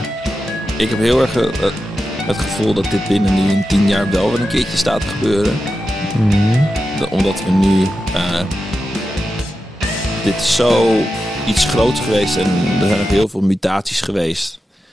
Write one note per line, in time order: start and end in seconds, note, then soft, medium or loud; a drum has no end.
0.04 0.44 E5 medium
0.04 muted distorted electric guitar stroke medium
0.04 muted picked electric bass stroke soft
0.04 muted overdriven electric guitar stroke medium
0.04 ride medium
0.25 0.46 C2 medium
0.25 0.46 C3 medium
0.25 0.47 G3 loud
0.25 0.47 C4 medium
0.25 kick medium
0.25 snare loud
0.25 ride medium
0.46 0.67 A1 medium
0.46 0.64 A2 medium
0.46 0.64 E3 medium
0.46 0.88 C#5 medium
0.46 snare soft
0.46 ride medium
0.67 0.89 D2 medium
0.67 0.89 D3 medium
0.67 0.89 A3 loud
0.67 0.89 D4 medium
0.67 kick loud
0.67 ride medium
0.89 1.10 A1 medium
0.89 1.07 A2 medium
0.89 1.07 E3 medium
0.89 1.73 C#5 medium
0.89 ride medium
1.11 1.32 A1 medium
1.11 1.31 A2 medium
1.11 1.32 E3 medium
1.11 1.33 A3 loud
1.11 kick medium
1.11 ride medium
1.32 1.53 A1 medium
1.32 1.50 A2 medium
1.32 1.51 E3 medium
1.32 ride medium
1.54 1.75 G1 medium
1.54 1.75 G2 medium
1.54 1.75 D3 medium
1.54 1.76 G3 medium
1.54 kick medium
1.54 ride medium
1.75 1.96 A1 medium
1.75 1.93 A2 medium
1.75 1.94 E3 medium
1.75 ride medium
1.97 2.18 D2 medium
1.97 2.18 D3 medium
1.97 2.19 A3 medium
1.97 2.19 D4 loud
1.97 kick medium
1.97 snare loud
1.97 ride medium
2.19 2.39 A1 medium
2.19 2.37 A2 medium
2.19 2.37 E3 medium
2.19 2.60 G5 medium
2.19 ride medium
2.40 2.61 G2 medium
2.40 2.61 G3 medium
2.40 2.62 D4 medium
2.40 2.62 G4 medium
2.40 kick loud
2.40 ride medium
2.62 2.83 A1 medium
2.62 2.80 A2 medium
2.62 2.80 E3 medium
2.62 ride medium
2.84 3.05 A1 medium
2.84 3.04 A2 medium
2.84 3.04 E3 medium
2.84 3.06 A3 loud
2.84 3.48 F#5 loud
2.84 kick medium
2.84 ride medium
3.05 3.26 A1 medium
3.05 3.23 A2 medium
3.05 3.23 E3 medium
3.05 ride medium
3.26 3.48 D2 medium
3.26 3.48 D3 medium
3.26 3.48 A3 medium
3.26 3.49 D4 medium
3.26 kick loud
3.26 ride medium
3.49 3.89 E5 medium
3.49 muted overdriven electric guitar stroke medium
3.49 muted picked electric bass stroke soft
3.49 muted distorted electric guitar stroke soft
3.49 ride medium
3.70 3.91 C2 medium
3.70 3.92 C3 medium
3.70 3.92 G3 loud
3.70 3.92 C4 loud
3.70 kick loud
3.70 snare medium
3.70 ride medium
3.92 4.13 A1 medium
3.92 4.10 A2 medium
3.92 4.10 E3 medium
3.92 4.33 C#5 medium
3.92 ride medium
4.14 4.35 D2 medium
4.14 4.35 D3 medium
4.14 4.35 A3 medium
4.14 4.36 D4 medium
4.14 kick medium
4.14 ride medium
4.35 4.56 A1 medium
4.35 4.53 A2 medium
4.35 4.53 E3 medium
4.35 5.19 C#5 medium
4.35 ride medium
4.57 4.78 A1 medium
4.57 4.79 A2 medium
4.57 4.79 E3 medium
4.57 4.79 A3 loud
4.57 kick loud
4.57 ride medium
4.80 5.00 A1 medium
4.80 4.97 A2 medium
4.80 4.97 E3 medium
4.80 ride medium
5.01 5.22 G1 medium
5.01 5.22 G2 medium
5.01 5.22 D3 medium
5.01 5.23 G3 medium
5.01 kick medium
5.01 ride medium
5.22 5.43 A1 medium
5.22 5.41 A2 medium
5.22 5.41 E3 medium
5.22 ride medium
5.44 5.65 D2 medium
5.44 5.66 D3 medium
5.44 5.66 A3 medium
5.44 5.66 D4 medium
5.44 kick medium
5.44 snare medium
5.44 ride medium
5.66 5.86 A1 medium
5.66 5.84 A2 medium
5.66 5.84 E3 medium
5.66 6.33 G5 medium
5.66 snare soft
5.66 ride medium
5.88 6.09 G2 medium
5.88 6.09 G3 medium
5.88 6.10 D4 medium
5.88 6.10 G4 loud
5.88 kick medium
5.88 ride medium
6.09 6.30 A1 medium
6.09 6.28 A2 medium
6.09 6.28 E3 medium
6.09 ride medium
6.31 6.52 A1 medium
6.31 6.52 A2 medium
6.31 6.52 E3 loud
6.31 6.54 A3 loud
6.31 6.54 F#5 loud
6.31 kick loud
6.31 ride medium
6.53 6.74 A1 medium
6.53 6.71 A2 medium
6.53 6.71 E3 medium
6.53 6.75 E5 medium
6.53 ride medium
6.74 6.96 D2 medium
6.74 6.96 D3 medium
6.74 6.97 A3 medium
6.74 6.97 D4 medium
6.74 6.96 F#5 loud
6.74 kick loud
6.74 ride medium
6.97 7.03 G5 medium
6.97 muted overdriven electric guitar stroke medium
6.97 muted distorted electric guitar stroke medium
6.97 muted picked electric bass stroke soft
6.97 ride medium
7.19 7.40 C2 medium
7.19 7.41 C3 medium
7.19 7.41 G3 medium
7.19 7.41 C4 loud
7.19 9.34 A5 loud
7.19 kick medium
7.19 snare loud
7.19 ride medium
7.41 7.62 A1 medium
7.41 7.59 A2 medium
7.41 7.59 E3 medium
7.41 ride medium
7.64 7.84 D2 medium
7.64 7.85 D3 medium
7.64 7.85 A3 loud
7.64 7.85 D4 medium
7.64 kick medium
7.64 ride medium
7.85 8.06 A1 medium
7.85 8.03 A2 medium
7.85 8.03 E3 medium
7.85 ride medium
8.07 8.28 A1 medium
8.07 8.28 A2 medium
8.07 8.28 E3 medium
8.07 8.29 A3 loud
8.07 kick medium
8.07 ride medium
8.28 8.49 A1 medium
8.28 8.47 A2 medium
8.28 8.47 E3 medium
8.28 ride medium
8.51 8.71 G1 medium
8.51 8.72 G2 medium
8.51 8.72 D3 medium
8.51 8.72 G3 medium
8.51 kick medium
8.51 ride medium
8.73 8.93 C2 medium
8.73 8.94 C3 medium
8.73 8.94 G3 medium
8.73 8.95 C4 medium
8.73 kick loud
8.73 ride medium
8.94 9.15 D2 medium
8.94 9.16 D3 medium
8.94 9.16 A3 medium
8.94 9.16 D4 medium
8.94 snare medium
8.94 ride medium
9.16 9.37 A1 medium
9.16 9.38 A2 medium
9.16 9.38 E3 medium
9.16 9.38 A3 loud
9.16 kick loud
9.16 snare soft
9.16 ride medium
9.39 kick medium
9.39 crash medium
9.82 9.97 A1 medium
9.82 10.90 A2 medium
9.82 10.91 E3 medium
9.82 10.89 A3 medium
9.82 10.71 E5 medium
9.82 kick loud
9.82 crash loud
10.05 10.19 A1 loud
10.05 kick medium
10.17 snare soft
10.26 10.40 A1 medium
10.26 open hi-hat medium
10.48 10.62 A1 medium
10.69 10.99 A1 medium
10.69 11.55 A2 medium
10.69 11.57 E3 medium
10.69 11.59 A3 medium
10.69 11.57 G5 loud
10.69 snare loud
10.69 open hi-hat medium
10.90 11.11 A2 medium
10.90 11.12 E3 medium
10.90 11.15 A3 medium
11.12 11.28 A1 medium
11.12 11.55 A2 medium
11.12 11.56 E3 medium
11.12 11.58 A3 medium
11.12 open hi-hat medium
11.35 11.50 C#2 medium
11.56 11.71 D2 medium
11.56 12.64 D3 loud
11.56 12.65 A3 medium
11.56 12.63 D4 loud
11.56 11.78 F#5 loud
11.56 kick loud
11.56 open hi-hat medium
11.79 11.93 D2 loud
11.79 12.01 A5 loud
11.79 kick medium
12.01 12.15 B2 medium
12.01 12.23 G5 loud
12.01 open hi-hat medium
12.22 12.37 D2 loud
12.22 12.65 F#5 medium
12.43 12.59 D2 medium
12.43 13.08 D3 medium
12.43 13.09 A3 medium
12.43 snare loud
12.43 open hi-hat medium
12.47 13.10 D4 medium
12.64 12.81 D2 medium
12.64 12.86 D3 medium
12.64 12.87 A3 medium
12.64 12.86 D4 medium
12.64 12.89 F#5 medium
12.87 13.02 E2 medium
12.87 13.08 D3 medium
12.87 13.09 A3 medium
12.87 13.10 D4 medium
12.87 13.20 F5 medium
12.87 open hi-hat medium
13.09 13.24 F1 medium
13.09 13.24 F2 medium
13.09 13.24 C3 medium
13.09 13.24 F3 medium
13.09 kick medium